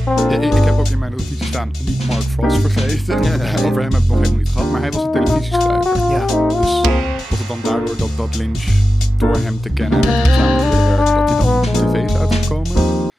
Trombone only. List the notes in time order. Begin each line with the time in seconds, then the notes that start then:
0.07 C4
0.40 D4
4.95 D#4
5.29 D#4
5.52 F4
5.85 F#4
5.98 F4
6.19 G4
6.33 D#4
6.55 F4
6.90 C4
10.06 A#3
10.29 C4
10.63 D4
10.97 D4
11.44 B3
11.67 G#3